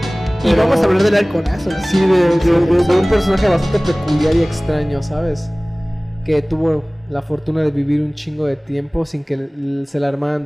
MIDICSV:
0, 0, Header, 1, 5, 480
1, 0, Start_track
1, 0, Key_signature, 3, "major"
1, 0, Tempo, 478088
1, 503, Time_signature, 4, 2, 24, 8
1, 9906, End_track
2, 0, Start_track
2, 0, Title_t, "Mandolin"
2, 0, Program_c, 0, 25
2, 0, Note_on_c, 0, 64, 67
2, 0, Note_on_c, 0, 69, 77
2, 709, Note_off_c, 0, 64, 0
2, 720, Note_off_c, 0, 69, 0
2, 1710, Note_on_c, 0, 79, 79
2, 1817, Note_off_c, 0, 79, 0
2, 1843, Note_on_c, 0, 81, 91
2, 2763, Note_off_c, 0, 81, 0
2, 2802, Note_on_c, 0, 79, 78
2, 2903, Note_off_c, 0, 79, 0
2, 2935, Note_on_c, 0, 78, 77
2, 3030, Note_off_c, 0, 78, 0
2, 3047, Note_on_c, 0, 76, 76
2, 3383, Note_off_c, 0, 76, 0
2, 3392, Note_on_c, 0, 73, 78
2, 3398, Note_on_c, 0, 78, 74
2, 4306, Note_off_c, 0, 73, 0
2, 4319, Note_off_c, 0, 78, 0
2, 9906, End_track
3, 0, Start_track
3, 0, Title_t, "Steel-string acoustic guitar"
3, 0, Program_c, 1, 25
3, 33, Note_on_c, 1, 50, 67
3, 41, Note_on_c, 1, 54, 68
3, 41, Note_on_c, 1, 57, 66
3, 41, Note_on_c, 1, 66, 68
3, 48, Note_on_c, 1, 71, 77
3, 384, Note_off_c, 1, 71, 0
3, 387, Note_off_c, 1, 50, 0
3, 391, Note_off_c, 1, 57, 0
3, 392, Note_off_c, 1, 54, 0
3, 392, Note_off_c, 1, 66, 0
3, 396, Note_on_c, 1, 71, 48
3, 405, Note_on_c, 1, 66, 49
3, 415, Note_on_c, 1, 57, 43
3, 509, Note_off_c, 1, 71, 0
3, 513, Note_off_c, 1, 57, 0
3, 514, Note_off_c, 1, 66, 0
3, 515, Note_on_c, 1, 55, 80
3, 517, Note_on_c, 1, 62, 79
3, 521, Note_on_c, 1, 64, 93
3, 524, Note_on_c, 1, 71, 94
3, 738, Note_off_c, 1, 55, 0
3, 747, Note_off_c, 1, 62, 0
3, 750, Note_on_c, 1, 55, 59
3, 751, Note_off_c, 1, 64, 0
3, 753, Note_off_c, 1, 71, 0
3, 759, Note_on_c, 1, 62, 62
3, 765, Note_on_c, 1, 64, 65
3, 768, Note_on_c, 1, 71, 69
3, 859, Note_off_c, 1, 71, 0
3, 866, Note_off_c, 1, 55, 0
3, 868, Note_off_c, 1, 64, 0
3, 870, Note_off_c, 1, 62, 0
3, 871, Note_on_c, 1, 71, 50
3, 880, Note_on_c, 1, 64, 49
3, 891, Note_on_c, 1, 62, 39
3, 968, Note_off_c, 1, 62, 0
3, 971, Note_off_c, 1, 64, 0
3, 977, Note_on_c, 1, 55, 74
3, 980, Note_on_c, 1, 62, 74
3, 981, Note_off_c, 1, 71, 0
3, 983, Note_on_c, 1, 64, 76
3, 993, Note_on_c, 1, 71, 87
3, 1207, Note_off_c, 1, 55, 0
3, 1208, Note_off_c, 1, 62, 0
3, 1217, Note_off_c, 1, 64, 0
3, 1219, Note_on_c, 1, 55, 55
3, 1220, Note_on_c, 1, 62, 64
3, 1224, Note_off_c, 1, 71, 0
3, 1229, Note_on_c, 1, 64, 58
3, 1236, Note_on_c, 1, 71, 57
3, 1321, Note_off_c, 1, 71, 0
3, 1330, Note_off_c, 1, 64, 0
3, 1333, Note_on_c, 1, 71, 45
3, 1336, Note_off_c, 1, 62, 0
3, 1340, Note_off_c, 1, 55, 0
3, 1342, Note_on_c, 1, 64, 41
3, 1348, Note_on_c, 1, 62, 41
3, 1551, Note_off_c, 1, 71, 0
3, 1563, Note_on_c, 1, 71, 46
3, 1564, Note_off_c, 1, 64, 0
3, 1566, Note_off_c, 1, 62, 0
3, 1576, Note_on_c, 1, 64, 43
3, 1578, Note_on_c, 1, 62, 40
3, 1680, Note_off_c, 1, 62, 0
3, 1682, Note_on_c, 1, 55, 62
3, 1685, Note_off_c, 1, 64, 0
3, 1692, Note_off_c, 1, 71, 0
3, 1693, Note_on_c, 1, 62, 59
3, 1697, Note_on_c, 1, 64, 60
3, 1707, Note_on_c, 1, 71, 65
3, 1793, Note_off_c, 1, 71, 0
3, 1804, Note_off_c, 1, 64, 0
3, 1805, Note_on_c, 1, 71, 46
3, 1811, Note_off_c, 1, 55, 0
3, 1814, Note_off_c, 1, 62, 0
3, 1816, Note_on_c, 1, 64, 42
3, 1826, Note_on_c, 1, 62, 37
3, 1919, Note_off_c, 1, 62, 0
3, 1921, Note_off_c, 1, 64, 0
3, 1921, Note_on_c, 1, 55, 67
3, 1929, Note_off_c, 1, 71, 0
3, 1931, Note_on_c, 1, 62, 70
3, 1933, Note_on_c, 1, 64, 63
3, 1941, Note_on_c, 1, 71, 66
3, 2262, Note_off_c, 1, 71, 0
3, 2274, Note_on_c, 1, 71, 47
3, 2275, Note_off_c, 1, 64, 0
3, 2287, Note_on_c, 1, 64, 38
3, 2290, Note_off_c, 1, 55, 0
3, 2290, Note_off_c, 1, 62, 0
3, 2302, Note_on_c, 1, 62, 36
3, 2403, Note_on_c, 1, 42, 69
3, 2405, Note_off_c, 1, 62, 0
3, 2407, Note_off_c, 1, 71, 0
3, 2408, Note_on_c, 1, 49, 90
3, 2409, Note_on_c, 1, 57, 74
3, 2411, Note_on_c, 1, 54, 83
3, 2414, Note_off_c, 1, 64, 0
3, 2418, Note_on_c, 1, 61, 94
3, 2420, Note_on_c, 1, 68, 82
3, 2637, Note_off_c, 1, 54, 0
3, 2640, Note_off_c, 1, 57, 0
3, 2644, Note_off_c, 1, 61, 0
3, 2649, Note_on_c, 1, 54, 47
3, 2651, Note_off_c, 1, 42, 0
3, 2652, Note_on_c, 1, 57, 53
3, 2654, Note_off_c, 1, 49, 0
3, 2654, Note_off_c, 1, 68, 0
3, 2656, Note_on_c, 1, 61, 55
3, 2666, Note_on_c, 1, 68, 57
3, 2756, Note_off_c, 1, 68, 0
3, 2763, Note_off_c, 1, 61, 0
3, 2768, Note_on_c, 1, 68, 41
3, 2774, Note_off_c, 1, 57, 0
3, 2775, Note_off_c, 1, 54, 0
3, 2775, Note_on_c, 1, 61, 36
3, 2786, Note_on_c, 1, 57, 38
3, 2796, Note_on_c, 1, 54, 35
3, 2884, Note_off_c, 1, 54, 0
3, 2888, Note_off_c, 1, 57, 0
3, 2892, Note_on_c, 1, 42, 64
3, 2894, Note_off_c, 1, 61, 0
3, 2894, Note_off_c, 1, 68, 0
3, 2894, Note_on_c, 1, 49, 60
3, 2896, Note_on_c, 1, 54, 67
3, 2900, Note_on_c, 1, 57, 67
3, 2905, Note_on_c, 1, 68, 72
3, 2906, Note_on_c, 1, 61, 66
3, 3125, Note_off_c, 1, 54, 0
3, 3131, Note_off_c, 1, 57, 0
3, 3136, Note_off_c, 1, 42, 0
3, 3137, Note_off_c, 1, 49, 0
3, 3137, Note_on_c, 1, 54, 49
3, 3140, Note_off_c, 1, 61, 0
3, 3143, Note_off_c, 1, 68, 0
3, 3143, Note_on_c, 1, 57, 49
3, 3152, Note_on_c, 1, 61, 51
3, 3154, Note_on_c, 1, 68, 50
3, 3256, Note_off_c, 1, 68, 0
3, 3259, Note_off_c, 1, 54, 0
3, 3260, Note_off_c, 1, 61, 0
3, 3261, Note_off_c, 1, 57, 0
3, 3268, Note_on_c, 1, 68, 37
3, 3273, Note_on_c, 1, 61, 40
3, 3284, Note_on_c, 1, 57, 40
3, 3291, Note_on_c, 1, 54, 34
3, 3498, Note_off_c, 1, 68, 0
3, 3506, Note_off_c, 1, 61, 0
3, 3510, Note_on_c, 1, 68, 43
3, 3512, Note_off_c, 1, 57, 0
3, 3515, Note_off_c, 1, 54, 0
3, 3518, Note_on_c, 1, 61, 44
3, 3525, Note_on_c, 1, 57, 37
3, 3529, Note_on_c, 1, 54, 35
3, 3613, Note_off_c, 1, 54, 0
3, 3621, Note_off_c, 1, 57, 0
3, 3625, Note_off_c, 1, 68, 0
3, 3625, Note_on_c, 1, 54, 51
3, 3629, Note_off_c, 1, 61, 0
3, 3633, Note_on_c, 1, 57, 54
3, 3643, Note_on_c, 1, 61, 47
3, 3648, Note_on_c, 1, 68, 51
3, 3732, Note_off_c, 1, 61, 0
3, 3733, Note_off_c, 1, 68, 0
3, 3742, Note_off_c, 1, 54, 0
3, 3742, Note_off_c, 1, 57, 0
3, 3744, Note_on_c, 1, 61, 43
3, 3745, Note_on_c, 1, 68, 46
3, 3754, Note_on_c, 1, 57, 42
3, 3759, Note_on_c, 1, 54, 33
3, 3855, Note_off_c, 1, 57, 0
3, 3857, Note_off_c, 1, 61, 0
3, 3858, Note_off_c, 1, 54, 0
3, 3862, Note_off_c, 1, 68, 0
3, 3863, Note_on_c, 1, 42, 58
3, 3867, Note_on_c, 1, 57, 57
3, 3868, Note_on_c, 1, 49, 57
3, 3869, Note_on_c, 1, 61, 66
3, 3870, Note_on_c, 1, 54, 64
3, 3873, Note_on_c, 1, 68, 59
3, 4205, Note_off_c, 1, 68, 0
3, 4214, Note_off_c, 1, 61, 0
3, 4217, Note_on_c, 1, 68, 47
3, 4221, Note_off_c, 1, 42, 0
3, 4221, Note_off_c, 1, 57, 0
3, 4224, Note_off_c, 1, 49, 0
3, 4225, Note_off_c, 1, 54, 0
3, 4226, Note_on_c, 1, 61, 48
3, 4233, Note_on_c, 1, 57, 43
3, 4237, Note_on_c, 1, 54, 36
3, 4289, Note_off_c, 1, 57, 0
3, 4297, Note_off_c, 1, 54, 0
3, 4301, Note_on_c, 1, 57, 67
3, 4338, Note_off_c, 1, 68, 0
3, 4343, Note_off_c, 1, 61, 0
3, 4354, Note_on_c, 1, 61, 61
3, 4387, Note_on_c, 1, 64, 76
3, 4428, Note_on_c, 1, 68, 81
3, 8913, Note_off_c, 1, 57, 0
3, 8966, Note_off_c, 1, 61, 0
3, 8999, Note_off_c, 1, 64, 0
3, 9040, Note_off_c, 1, 68, 0
3, 9906, End_track
4, 0, Start_track
4, 0, Title_t, "Picked electric bass"
4, 0, Program_c, 2, 34
4, 0, Note_on_c, 2, 33, 80
4, 399, Note_off_c, 2, 33, 0
4, 509, Note_on_c, 2, 31, 67
4, 719, Note_off_c, 2, 31, 0
4, 741, Note_on_c, 2, 43, 86
4, 1381, Note_off_c, 2, 43, 0
4, 1464, Note_on_c, 2, 38, 79
4, 2316, Note_off_c, 2, 38, 0
4, 2423, Note_on_c, 2, 30, 69
4, 2635, Note_off_c, 2, 30, 0
4, 2658, Note_on_c, 2, 42, 79
4, 3299, Note_off_c, 2, 42, 0
4, 3384, Note_on_c, 2, 37, 73
4, 3809, Note_off_c, 2, 37, 0
4, 3863, Note_on_c, 2, 30, 65
4, 4078, Note_off_c, 2, 30, 0
4, 4101, Note_on_c, 2, 32, 72
4, 4316, Note_off_c, 2, 32, 0
4, 4335, Note_on_c, 2, 33, 65
4, 8907, Note_off_c, 2, 33, 0
4, 9906, End_track
5, 0, Start_track
5, 0, Title_t, "Drums"
5, 24, Note_on_c, 9, 42, 47
5, 26, Note_on_c, 9, 38, 91
5, 125, Note_off_c, 9, 42, 0
5, 126, Note_off_c, 9, 38, 0
5, 266, Note_on_c, 9, 36, 69
5, 366, Note_off_c, 9, 36, 0
5, 395, Note_on_c, 9, 38, 29
5, 495, Note_off_c, 9, 38, 0
5, 507, Note_on_c, 9, 42, 55
5, 509, Note_on_c, 9, 36, 97
5, 608, Note_off_c, 9, 42, 0
5, 609, Note_off_c, 9, 36, 0
5, 995, Note_on_c, 9, 42, 54
5, 996, Note_on_c, 9, 38, 90
5, 1095, Note_off_c, 9, 42, 0
5, 1096, Note_off_c, 9, 38, 0
5, 1463, Note_on_c, 9, 42, 54
5, 1466, Note_on_c, 9, 36, 91
5, 1563, Note_off_c, 9, 42, 0
5, 1567, Note_off_c, 9, 36, 0
5, 1594, Note_on_c, 9, 38, 24
5, 1694, Note_off_c, 9, 38, 0
5, 1943, Note_on_c, 9, 42, 54
5, 1944, Note_on_c, 9, 38, 84
5, 2044, Note_off_c, 9, 42, 0
5, 2045, Note_off_c, 9, 38, 0
5, 2310, Note_on_c, 9, 38, 29
5, 2410, Note_off_c, 9, 38, 0
5, 2419, Note_on_c, 9, 42, 48
5, 2426, Note_on_c, 9, 36, 83
5, 2520, Note_off_c, 9, 42, 0
5, 2526, Note_off_c, 9, 36, 0
5, 2908, Note_on_c, 9, 42, 50
5, 2909, Note_on_c, 9, 37, 92
5, 3008, Note_off_c, 9, 42, 0
5, 3009, Note_off_c, 9, 37, 0
5, 3148, Note_on_c, 9, 36, 60
5, 3248, Note_off_c, 9, 36, 0
5, 3388, Note_on_c, 9, 36, 81
5, 3390, Note_on_c, 9, 38, 45
5, 3488, Note_off_c, 9, 36, 0
5, 3491, Note_off_c, 9, 38, 0
5, 3634, Note_on_c, 9, 38, 53
5, 3735, Note_off_c, 9, 38, 0
5, 3744, Note_on_c, 9, 38, 46
5, 3844, Note_off_c, 9, 38, 0
5, 3861, Note_on_c, 9, 38, 60
5, 3961, Note_off_c, 9, 38, 0
5, 4094, Note_on_c, 9, 38, 72
5, 4195, Note_off_c, 9, 38, 0
5, 4222, Note_on_c, 9, 38, 60
5, 4322, Note_off_c, 9, 38, 0
5, 4332, Note_on_c, 9, 52, 66
5, 4339, Note_on_c, 9, 36, 82
5, 4433, Note_off_c, 9, 52, 0
5, 4439, Note_off_c, 9, 36, 0
5, 9906, End_track
0, 0, End_of_file